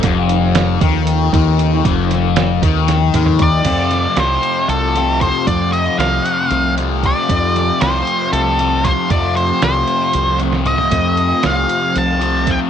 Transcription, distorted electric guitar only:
X:1
M:7/8
L:1/8
Q:1/4=116
K:Fmix
V:1 name="Distorted electric guitar" clef=bass
F,,3 E,2 E,2 | F,,3 E,2 E,2 | [F,,C,F,]2 [F,,C,F,]3 [C,F,] [F,,C,F,] | [F,,C,F,]2 [F,,C,F,]3 [C,F,] [F,,C,F,] |
[F,,C,F,]2 [F,,C,F,]3 [C,F,] [F,,C,F,] | [F,,C,F,]2 [F,,C,F,]3 [C,F,] [F,,C,F,] | [F,,C,F,]2 [F,,C,F,]3 [C,F,] [F,,C,F,] |]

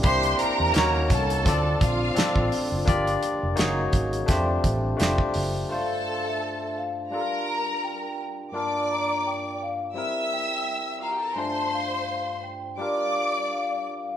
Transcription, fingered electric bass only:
X:1
M:4/4
L:1/16
Q:"Swing 16ths" 1/4=85
K:Gdor
V:1 name="Fingered electric bass" clef=bass
C,,2 z E,, _E,,2 C,,2 D,,2 B,,,2 z A,,, z ^F,,, | G,,,2 z F,,, ^F,,,2 ^G,,,2 =F,,2 A,,,2 =F,,, z ^F,,,2 | z16 | z16 |
z16 |]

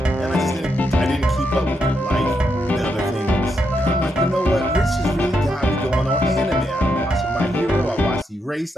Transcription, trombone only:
X:1
M:4/4
L:1/16
Q:1/4=204
K:C
V:1 name="Trombone"
C,12 z4 | z16 | z2 F2 G3 A G2 G2 F3 z | z16 |
z4 F4 F2 G2 G3 z | z16 | z4 F2 A2 G2 F2 G3 z |]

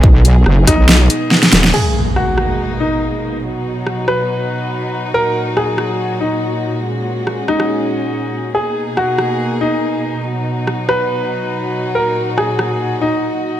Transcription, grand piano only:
X:1
M:4/4
L:1/8
Q:"Swing 16ths" 1/4=141
K:G#m
V:1 name="Grand piano"
z3 D4- D | G z F3 D3 | z3 B4- B | A z G3 D3 |
z3 D4- D | G z F3 D3 | z3 B4- B | A z G3 D3 |]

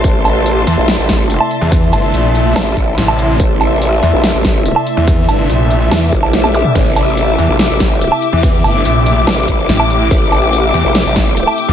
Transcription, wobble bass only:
X:1
M:4/4
L:1/16
Q:1/4=143
K:Aphr
V:1 name="Wobble bass" clef=bass
A,,,6 z B,,,2 A,,,4 z3 | z8 A,,,2 A,,,2 z4 | A,,,6 z B,,,2 A,,,4 z3 | z8 z2 G,,, B,,,4 z |
A,,,6 z B,,,2 A,,,4 z3 | z8 A,,,2 A,,,2 z4 | A,,,6 z B,,,2 A,,,4 z3 |]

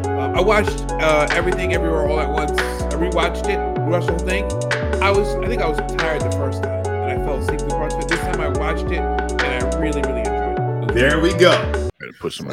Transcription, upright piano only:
X:1
M:4/4
L:1/16
Q:1/4=141
K:Bdor
V:1 name="Upright piano"
G2 F2 A2 A2 B4 A2 F2 | G2 F2 G3 F B4 A4 | G2 F2 A2 A2 B4 A2 F2 | G2 F2 A3 F B4 A4 |
G2 F2 A2 A2 B4 A2 F2 | G2 F2 G3 F B4 A4 | G2 F2 A2 A2 B4 A2 F2 |]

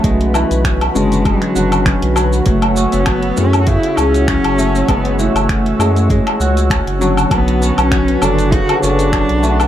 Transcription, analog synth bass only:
X:1
M:4/4
L:1/16
Q:"Swing 16ths" 1/4=99
K:F#m
V:1 name="Analog synth bass" clef=bass
B,,,3 B,,,3 F,,,3 z F,,,3 B,,,3 | F,,,3 F,,,3 F,,3 z C,,3 F,,,3 | F,,,3 F,,,3 F,,3 z C,,3 F,,,3 | B,,,3 B,,,3 F,,,3 z F,,,3 B,,,3 |]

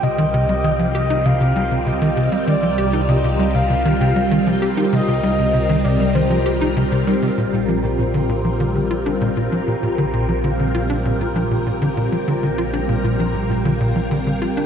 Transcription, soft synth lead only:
X:1
M:4/4
L:1/16
Q:1/4=98
K:Bbmix
V:1 name="Soft synth lead"
e6 e2 f4 e3 z | d4 e3 f f6 z2 | e6 d2 c4 z4 | z16 |
z16 | z16 |]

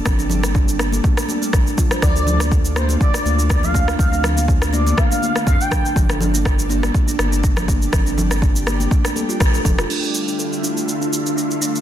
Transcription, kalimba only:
X:1
M:4/4
L:1/16
Q:"Swing 16ths" 1/4=122
K:Dm
V:1 name="Kalimba"
z D z D D z D z A, D z A, D z F c | D A z D A z D z A, D z D D z D z | C D z D D z D z A, D z A, D z D z | D A z D A z D z A, D z D D z D z |
z D z D D z D z A, D A F A, A A F | D A z D A z D z A, D z D D z D z |]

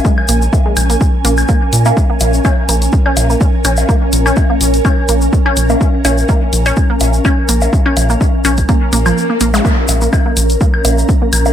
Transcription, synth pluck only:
X:1
M:4/4
L:1/16
Q:"Swing 16ths" 1/4=125
K:Bbm
V:1 name="Synth pluck"
A, z B, z2 A, z B, z2 B, z B, z2 B, | z B, z2 D z B, z2 D z B, z2 D z | B, z2 D z B, z2 D z B, z2 D z B, | z2 D z B, z2 D z B, z2 D z B, z |
z D z B, z2 D z B, z B, F, z B, B, A, | B, z2 B, z B, z2 B, z B, z2 B, z B, |]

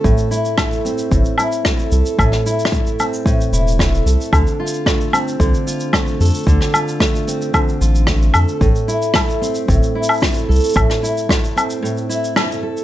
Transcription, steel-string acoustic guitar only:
X:1
M:4/4
L:1/8
Q:1/4=112
K:Aphr
V:1 name="Steel-string acoustic guitar"
A,, E A, C A,, E A, A | A,, E A, C A,, E A, A | D, F A, C D, F A, A | D, F A, C D, F A, A |
A,, E A, C A,, E A, A | A,, E A, C A,, E A, A |]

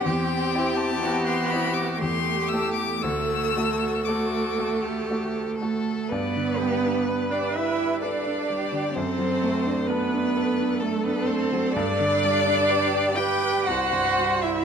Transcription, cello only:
X:1
M:3/4
L:1/16
Q:1/4=62
K:G
V:1 name="Cello"
G4 F4 G4 | A8- A2 A,2 | B,4- B, D E2 D4 | C4 B,4 A, B, C2 |
D6 G2 F3 E |]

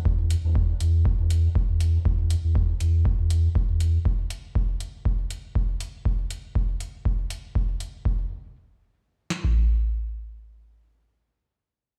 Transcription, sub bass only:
X:1
M:4/4
L:1/16
Q:"Swing 16ths" 1/4=120
K:Clyd
V:1 name="Sub bass" clef=bass
E,,2 z E,,2 z E,,2 z E,,2 z2 E,,2 z | E,,2 z E,,2 z E,,2 z E,,2 z2 E,,2 z | z16 | z16 |
z16 | z16 |]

